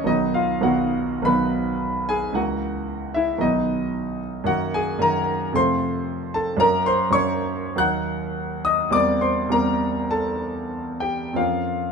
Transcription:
0.04 0.59 B1 medium
0.04 0.60 D#3 soft
0.04 0.61 F#3 soft
0.04 0.62 B3 soft
0.04 0.34 D#4 medium
0.04 0.35 D#5 medium
0.34 0.62 F4 medium
0.34 0.64 F5 medium
0.61 1.21 B1 medium
0.61 1.22 D#3 soft
0.61 1.23 F#3 soft
0.61 1.24 B3 soft
0.61 1.23 F#4 medium
0.61 1.26 F#5 medium
1.22 2.31 B1 medium
1.22 2.32 D#3 soft
1.22 2.32 F#3 soft
1.22 2.33 B3 soft
1.22 2.06 B4 medium
1.22 2.09 B5 medium
2.09 2.35 G#4 medium
2.09 2.36 G#5 medium
2.33 3.36 C#2 medium
2.33 3.37 E3 soft
2.33 3.37 A#3 soft
2.33 3.14 F#5 medium
2.37 3.11 F#4 medium
3.14 3.40 E4 medium
3.14 3.41 E5 medium
3.38 4.43 B1 medium
3.38 4.43 D#3 soft
3.38 4.44 F#3 soft
3.38 4.44 B3 soft
3.38 4.17 D#4 medium
3.38 4.21 D#5 medium
4.44 4.98 F#2 medium
4.44 4.99 D#3 soft
4.44 4.99 A#3 medium
4.44 4.73 F#4 medium
4.44 4.74 F#5 medium
4.74 5.00 G#4 medium
4.74 5.02 G#5 medium
4.99 5.52 F#2 medium
4.99 5.53 D#3 soft
4.99 5.53 A#3 soft
4.99 5.52 A#4 medium
4.99 5.55 A#5 medium
5.53 6.56 F2 medium
5.53 6.57 C3 soft
5.53 6.57 A3 soft
5.53 6.57 F4 medium
5.53 6.31 C5 medium
5.53 6.34 C6 loud
6.34 6.59 A4 medium
6.34 6.60 A5 medium
6.57 7.09 F#2 medium
6.57 7.09 F#3 soft
6.57 7.10 A#3 soft
6.57 7.12 C#4 medium
6.57 6.85 A#4 medium
6.57 6.87 A#5 loud
6.86 7.13 C5 medium
6.86 7.14 C6 medium
7.10 7.75 F#2 medium
7.10 7.75 F#3 soft
7.10 7.76 A#3 soft
7.10 7.76 C#4 soft
7.10 7.75 C#5 medium
7.10 7.78 C#6 loud
7.76 8.89 D#2 medium
7.76 8.90 F#3 soft
7.76 8.90 A#3 medium
7.76 8.91 D#4 medium
7.76 8.62 F#5 medium
7.76 8.66 F#6 loud
8.65 8.92 D#5 medium
8.65 8.94 D#6 medium
8.90 9.47 E2 medium
8.90 9.48 G3 soft
8.90 9.49 A#3 medium
8.90 9.50 C4 medium
8.90 9.22 D6 loud
8.95 9.21 D5 medium
9.21 9.50 C5 medium
9.21 9.51 C6 medium
9.49 11.31 E2 medium
9.49 11.32 G3 soft
9.49 11.32 A#3 soft
9.49 11.32 C4 soft
9.49 10.11 A#5 medium
9.53 10.08 A#4 medium
10.11 10.98 A4 medium
10.11 11.02 A5 medium
11.00 11.34 G4 medium
11.00 11.36 G5 medium
11.33 11.92 F2 medium
11.33 11.92 F3 soft
11.33 11.92 A#3 soft
11.33 11.92 C#4 soft
11.33 11.92 F5 medium
11.38 11.92 F4 medium

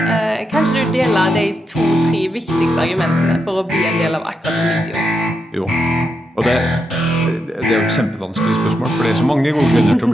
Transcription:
0.00 0.10 A2 medium
0.00 0.10 E3 loud
0.00 0.11 A3 loud
0.52 0.85 A2 medium
0.52 0.84 E3 medium
0.52 0.84 A3 loud
1.02 1.34 A2 medium
1.02 1.34 E3 medium
1.02 1.33 A3 medium
1.75 2.07 E2 medium
1.75 2.07 B2 medium
1.75 2.07 E3 medium
2.48 2.81 E2 medium
2.48 2.80 B2 medium
2.48 2.80 E3 loud
2.98 3.30 E2 medium
2.98 3.30 B2 medium
2.98 3.29 E3 medium
3.70 4.02 A2 medium
3.70 4.03 E3 medium
3.70 4.03 A3 loud
4.44 4.77 A2 medium
4.44 4.77 E3 medium
4.44 4.76 A3 medium
4.93 5.26 A2 medium
4.93 5.26 E3 medium
4.93 5.25 A3 loud
5.67 5.99 E2 medium
5.67 6.00 B2 medium
5.67 6.00 E3 medium
6.41 6.73 E2 medium
6.41 6.73 B2 medium
6.41 6.73 E3 medium
6.90 7.23 E2 medium
6.90 7.22 B2 medium
6.90 7.22 E3 medium
7.62 7.95 A2 medium
7.62 7.95 E3 medium
7.62 7.96 A3 loud
8.36 8.69 A2 medium
8.36 8.69 E3 medium
8.36 8.68 A3 loud
8.85 9.18 A2 medium
8.85 9.18 E3 medium
8.85 9.17 A3 medium
9.59 9.91 E2 medium
9.59 9.92 B2 medium
9.59 9.92 E3 loud

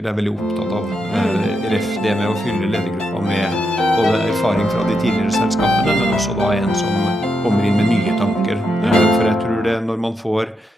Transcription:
0.38 1.41 F2 soft
0.38 0.67 A3 soft
0.38 0.94 C5 medium
0.65 0.93 G3 soft
0.65 0.89 C4 soft
0.65 0.89 A4 soft
0.92 1.46 F3 soft
0.92 1.15 F4 soft
0.92 1.16 A4 soft
0.92 1.19 F5 medium
1.18 1.42 C4 soft
1.18 1.42 A4 soft
1.18 1.44 A5 medium
1.43 1.86 C3 soft
1.43 1.98 A3 soft
1.43 1.71 G5 medium
1.70 1.94 C4 soft
1.70 1.94 A4 soft
1.70 1.98 F5 medium
1.96 2.48 G3 soft
1.96 2.20 F4 soft
1.96 2.20 A4 soft
1.96 2.37 A5 medium
2.22 2.46 C4 soft
2.22 2.46 A4 soft
2.36 2.47 A#5 medium
2.48 3.49 F2 medium
2.48 3.00 F3 soft
2.48 2.56 A5 medium
2.74 2.98 C4 soft
2.74 2.98 A4 soft
2.74 2.82 F5 medium
3.00 3.54 F3 soft
3.00 3.24 F4 soft
3.00 3.24 A4 soft
3.00 3.08 A5 medium
3.26 3.50 C4 soft
3.26 3.50 A4 soft
3.26 3.53 G5 medium
3.52 4.52 F2 medium
3.52 4.03 E3 medium
3.52 3.79 A5 medium
3.77 4.01 C4 soft
3.77 4.01 A#4 soft
3.77 4.05 G5 medium
4.03 4.57 E3 medium
4.03 4.27 E4 soft
4.03 4.27 A#4 soft
4.03 4.31 E5 medium
4.29 4.53 C4 soft
4.29 4.53 A#4 soft
4.29 4.55 C5 medium
4.55 5.56 A1 medium
4.55 5.09 F3 medium
4.55 5.06 C5 medium
4.81 5.05 C4 soft
4.81 5.05 A4 soft
5.07 5.61 A3 medium
5.07 5.30 F4 soft
5.07 5.31 A4 medium
5.07 5.15 F5 medium
5.33 5.57 C4 medium
5.33 5.57 A4 medium
5.33 5.41 A5 medium
5.59 6.11 A#1 medium
5.59 6.69 G3 medium
5.59 5.85 G5 medium
5.85 6.10 A#3 soft
5.85 6.10 G4 medium
5.85 6.12 F5 medium
6.12 6.66 C2 medium
6.12 6.21 E5 medium
6.39 6.64 A#3 soft
6.39 6.65 G4 soft
6.39 6.47 G5 medium
6.67 7.76 F2 medium
6.67 7.18 F3 medium
6.67 7.24 G5 medium
6.95 7.21 A3 soft
6.95 7.21 F4 soft
7.23 7.80 C3 medium
7.23 7.48 C4 soft
7.23 7.49 F4 soft
7.23 8.64 F5 medium
7.51 7.77 A3 soft
7.51 7.77 F4 soft
7.78 8.24 C3 soft
7.78 8.08 F3 medium
8.07 8.33 A3 soft
8.07 8.35 A3 medium
8.07 8.33 F4 soft
8.35 8.43 G3 medium
8.35 8.61 C4 soft
8.35 8.61 F4 soft
8.64 8.92 F3 medium
8.64 8.89 A3 soft
8.64 8.89 F4 soft
8.91 9.22 F2 medium
8.91 9.22 F3 medium
8.91 9.22 A3 medium
8.91 9.23 A3 medium
8.91 9.22 C4 medium
8.91 9.22 F4 medium
8.91 9.22 C5 medium
8.91 9.23 F5 medium

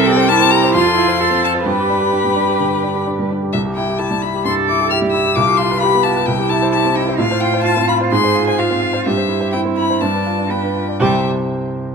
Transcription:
0.00 0.71 C2 medium
0.00 0.31 C4 medium
0.00 0.29 A4 medium
0.00 0.12 A#4 medium
0.05 0.24 G4 medium
0.05 0.30 G5 medium
0.16 0.35 C5 medium
0.27 0.76 E4 medium
0.27 0.73 G4 medium
0.27 0.46 A#4 medium
0.27 0.52 A5 loud
0.40 0.58 C4 medium
0.51 0.69 G4 soft
0.51 0.74 A#5 medium
0.64 0.74 C5 soft
0.73 1.64 F2 medium
0.73 0.95 F4 medium
0.73 1.22 F4 medium
0.73 1.42 C6 medium
0.85 1.03 A4 soft
0.96 1.20 E4 medium
0.96 1.15 F4 medium
1.08 1.26 C5 soft
1.19 1.67 F4 medium
1.19 1.38 A4 soft
1.19 1.67 A4 medium
1.31 1.50 C4 soft
1.42 1.61 F4 soft
1.42 1.52 A5 medium
1.54 1.66 C5 soft
1.65 2.56 G2 soft
1.65 3.33 G4 soft
1.65 3.27 B4 medium
1.65 3.04 B5 medium
1.77 1.96 G4 soft
1.89 2.08 D4 soft
2.00 2.19 G4 soft
2.12 2.31 D4 soft
2.24 2.43 G3 soft
2.36 2.55 D4 soft
2.48 2.67 G4 soft
2.60 2.79 D3 soft
2.83 3.02 D4 soft
2.95 3.13 G4 soft
3.07 3.25 D4 soft
3.19 3.37 G3 soft
3.31 3.49 D4 soft
3.43 3.54 G4 soft
3.53 4.43 C2 soft
3.53 3.61 E5 medium
3.65 3.84 G4 soft
3.76 3.95 E4 soft
3.76 4.00 G5 medium
3.88 4.07 G4 soft
3.98 4.18 E4 soft
3.98 4.33 G4 soft
3.98 4.24 A5 medium
4.11 4.29 G3 soft
4.22 4.41 E4 soft
4.22 4.45 B5 medium
4.34 4.52 G4 soft
4.45 4.63 G2 soft
4.45 4.93 A4 medium
4.45 4.53 C6 medium
4.57 4.75 G4 soft
4.68 4.87 E4 soft
4.68 4.90 D6 medium
4.80 4.98 G4 soft
4.90 5.09 E4 soft
4.90 5.25 G4 soft
4.90 5.36 G4 medium
4.90 4.98 F6 medium
5.02 5.20 G3 soft
5.12 5.32 E4 soft
5.12 5.37 E6 medium
5.25 5.36 G4 soft
5.35 6.25 C2 medium
5.35 5.84 F4 medium
5.35 5.59 D6 medium
5.48 5.66 G4 soft
5.57 5.78 F4 soft
5.57 5.81 C6 medium
5.71 5.89 B4 soft
5.80 6.16 G4 soft
5.80 6.01 G4 soft
5.80 6.28 G4 medium
5.80 6.05 B5 medium
5.95 6.12 B3 soft
6.03 6.23 F4 soft
6.03 6.27 A5 medium
6.16 6.28 B4 soft
6.26 7.16 C2 medium
6.26 7.21 E4 medium
6.26 6.51 G5 medium
6.39 6.57 G4 soft
6.49 6.69 E4 soft
6.49 6.72 A5 medium
6.62 6.80 C5 soft
6.72 7.07 E4 medium
6.72 6.92 G4 soft
6.72 6.97 A5 medium
6.85 7.03 C4 soft
6.96 7.15 E4 soft
6.96 7.18 G5 medium
7.08 7.19 C5 soft
7.18 8.09 A2 medium
7.18 8.13 F4 medium
7.18 7.42 F5 medium
7.31 7.49 C5 soft
7.41 7.61 F4 soft
7.41 7.63 G5 medium
7.53 7.72 C5 medium
7.64 7.84 F4 soft
7.64 8.00 F4 medium
7.64 7.87 A5 medium
7.76 7.95 C4 soft
7.88 8.07 F4 soft
7.88 7.97 B5 medium
8.00 8.12 C5 soft
8.12 9.03 G#2 medium
8.12 8.61 G#4 medium
8.12 8.47 C6 medium
8.24 8.42 C5 soft
8.35 8.54 F4 soft
8.47 8.66 C5 soft
8.47 8.60 G#5 medium
8.58 8.93 F4 soft
8.58 8.77 F4 soft
8.58 9.08 F4 medium
8.58 9.05 F5 medium
8.71 8.89 C4 soft
8.82 9.01 F4 soft
8.93 9.05 C5 soft
9.06 9.99 G2 soft
9.06 9.55 G4 medium
9.06 9.52 E5 medium
9.17 9.36 C5 soft
9.29 9.48 E4 soft
9.40 9.60 C5 soft
9.52 9.89 C4 soft
9.52 10.00 E4 medium
9.52 9.72 E4 soft
9.52 9.60 G5 medium
9.65 9.84 C4 soft
9.77 9.97 E4 soft
9.77 10.03 B5 medium
9.90 10.02 C5 soft
10.01 10.97 G2 soft
10.01 10.51 D4 soft
10.01 10.52 A5 medium
10.14 10.33 B4 soft
10.26 10.45 F4 soft
10.38 10.58 D5 soft
10.50 10.87 B3 soft
10.50 10.75 B4 soft
10.50 10.70 B4 soft
10.50 10.99 G5 soft
10.63 10.83 D4 soft
10.76 10.95 F4 soft
10.89 11.00 D5 soft
11.00 11.28 C2 soft
11.00 11.27 C3 soft
11.00 11.28 G3 medium
11.00 11.28 C4 soft
11.00 11.27 G4 medium
11.00 11.28 G4 soft
11.00 11.27 C5 soft
11.00 11.28 E5 medium
11.00 11.28 G5 soft

